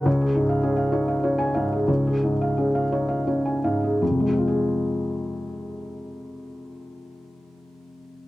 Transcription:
felt piano
0.06 C#2 C#5
0.21 G#4
0.35 G#2
0.49 F5
0.63 C#4 G#4
0.76 F5
0.92 D#4 C#5
1.08 F5
1.23 C#4 C#5
1.38 G#5
1.54 G#2 F5
1.72 G#4
1.88 C#2 C#5
2.07 G#4
2.24 G#2
2.41 F5
2.57 C#4 G#4
2.75 F5
2.92 D#4 C#5
3.08 F5
3.27 C#4 C#5
3.45 G#5
3.64 G#2 F5
3.84 G#4
4.02 F2
4.11 C3
4.20 G#3
4.29 C4
4.38 F4
4.48 G#4

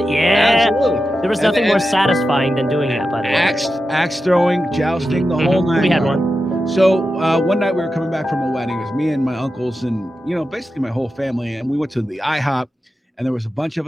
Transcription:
grand piano
Already playing: E2 D4 G4 B4
0.23 D5
0.53 D4 G5
0.83 C#4 D5
1.13 D4 E5
1.44 D5
1.74 D4 G5
2.05 B2 B4 D6 G6
2.11 B6
2.36 D4 G4
2.67 D5
3.00 D4 G5
3.31 C#4 D5
3.65 D4 E5
4.00 D5
4.36 D4 G5
4.71 E2
5.05 B2
5.41 E3
5.76 G3
6.14 B3
6.51 E4
6.92 G4
7.34 B4
7.78 E5
8.24 G5
8.70 B5

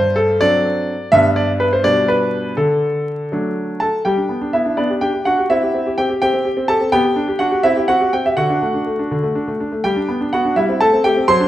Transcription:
grand piano
Already playing: G2 C5
0.16 A4
0.41 F#3 C4 D4 D5
1.12 G2 G3 B3 D4 E5
1.36 D5
1.60 B4
1.73 C5
1.84 B2 G3 D4 D5
2.08 B4
2.57 D3 A4
3.32 F#3 A3 D4
3.80 A4 A5
4.05 G3 G4 G5
4.17 D4
4.29 B3
4.41 D4
4.53 B3 E4 E5
4.65 D4
4.77 B3 D4 D5
4.90 G4
5.01 D4 G4 G5
5.13 G4
5.25 D4 F#4 F#5
5.38 G4
5.50 C4 E4 E5
5.63 G4
5.74 C4
5.86 G4
5.98 C4 G4 G5
6.10 G4
6.22 C4 G4 G5
6.33 C4
6.45 G4
6.57 C4
6.68 G4 A4 A5
6.81 C4
6.92 B3 G4 G5
7.04 G4
7.16 D4
7.28 G4
7.39 D4 F#4 F#5
7.51 G4
7.63 C4 E4 E5
7.76 G4
7.88 C4 F#4 F#5
8.01 G4
8.13 C4 G5
8.26 G4 E5
8.37 D3 F#4 F#5
8.50 D4
8.62 A3
8.74 D4
8.86 A3
8.99 D4
9.11 D3
9.23 A3
9.35 D4
9.48 A3
9.60 D4
9.72 A3
9.84 G3 G4 G5
9.96 D4
10.08 B3
10.21 D4
10.33 B3 F#4 F#5
10.45 D4
10.56 G3 E4 E5
10.69 C4
10.81 A3 A4 A5
10.93 C4
11.04 A3 G4 G5
11.17 C4
11.28 F#3 C5 C6
11.40 D4

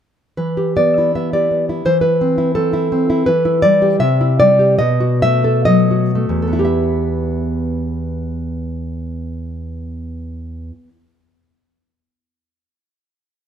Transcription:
nylon-string guitar
0.37 E3 B4
0.57 G4
0.77 B3 D5
0.98 E4
1.15 B3 E5
1.33 G4 D5
1.51 B3
1.69 E4
1.85 E3 C5
2.01 E4 B4
2.21 C4
2.38 E4
2.55 C4 A4
2.73 E4
2.92 C4
3.10 E4
3.26 E3 B4
3.45 E4
3.62 G3 D5
3.82 G4
4.00 C3 E5
4.21 E4
4.40 G3 D5
4.59 G4
4.79 B2 D#5
5.00 F#4
5.22 A3 E5
5.44 A4
5.65 F#3 D#5
5.91 F#4
6.15 A3
6.29 E2
6.42 A4
6.47 B3
6.53 E4
6.59 G4
6.65 E5

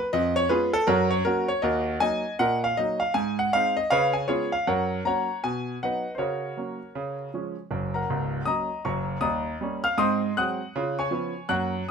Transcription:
grand piano
0.13 F2 D#5
0.36 C#5
0.49 G#3 B3 C#4 F4 G#4 B4
0.73 A4
0.87 F#2 C#4 F#4 A#4
1.11 C#5
1.25 F#3 A#3 C#4 F#4 A#4
1.48 C#5
1.62 D#2 F#4 A#4 D#5
2.00 F#3 A#3 D#4 D#5 G#5
2.39 A#2 A#4 D#5 F#5
2.64 F5
2.77 F#3 A#3 D#4 D#5
3.00 F5
3.14 G#2 G#5
3.39 F#5
3.53 G#3 C4 D#4 F5
3.77 D#5
3.90 C#3 B4 C#5 F5
4.13 G#5
4.28 G#3 B3 C#4 F4 G#4 C#5
4.52 F5
4.67 F#2 A#4 C#5 F#5
5.05 F#3 A#3 C#4 C#5 F#5 A#5
5.44 B2 G#5
5.83 F#3 B3 D#4 B4 D#5 F#5
6.15 C#3 C5 C#5
6.19 F#4 A#4
6.57 F#3 A#3 C#4
6.95 C#3
7.34 F3 G#3 C#4
7.71 F#1 F#2
7.94 A#4 F#5 A#5
8.10 C#1 C#2
8.46 F#3 A#3 C#4 D#5 A#5 D#6
8.85 F#1 F#2 C#5 A#5 C#6
9.21 D#2 G3 D#5 A#5 D#6
9.61 G3 A#3 C#4
9.84 F5 F6
9.98 G#2 C4 D#5 C6 D#6
10.37 F#3 G#3 C4 F#5 D#6 F#6
10.76 C#3 F4
10.99 C#5 G#5 C#6
11.11 F3 B3 C#4
11.49 F#2 A#3 F#5 C#6 F#6

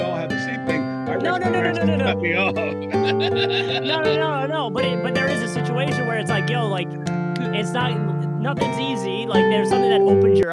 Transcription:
nylon-string guitar
Already playing: C3 D#5
0.30 C4 D5
0.67 C3 C5
1.06 A#2
1.43 A2 A#4
1.81 G2 D4
2.56 A4
2.93 A2 G4
3.31 A#2
3.68 C3
4.05 D3 A4
4.78 C5
4.82 F3
5.15 D5
5.27 D5 D#5
5.56 D3
5.87 C5 D5
6.29 D3 D5
7.06 F3
7.45 A4
7.80 D3
8.57 C3
8.61 A#4
9.33 G3 A4
9.71 G4
10.08 G2

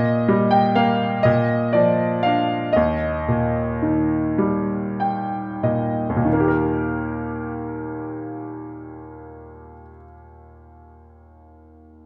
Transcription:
grand piano
Already playing: A#2 D#5
0.29 G3
0.51 G5
0.75 A#3 F5
1.23 A#2 D#5
1.73 F3 D5
2.23 D4 F5
2.73 D#2 D#5
3.28 A#2
3.82 D#3
4.38 G3
5.00 G5
5.63 A#2 D#5
6.09 D#2
6.17 A#2
6.25 D#3
6.33 A#3
6.40 G4
6.48 A#4

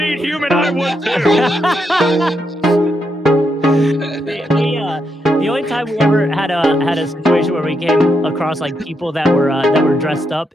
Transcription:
synth pluck
0.50 F3 D#4 F4
1.25 F3 D#4 G#4
2.00 F3 D#4 A#4
2.64 F3 D#4 G#4
3.25 D#3 C#4 G#4
3.64 D#3 C#4 G#4
4.50 D#3 C#4 G#4
5.25 D#3 C#4 G#4
6.00 D#3 C#4 G#4
6.64 D#3 C#4 G#4
7.25 F3 C4 D#4 G#4
7.89 D#4 G#4
8.00 F3 C4 D#4 G#4
9.25 F3 C4 D#4 G#4
9.64 D#4 G#4
9.75 F3 C4 D#4 G#4

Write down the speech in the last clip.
eat human, I would too." we, we uh the only time we ever had a had a situation where we came across like people that were uh, that were dressed up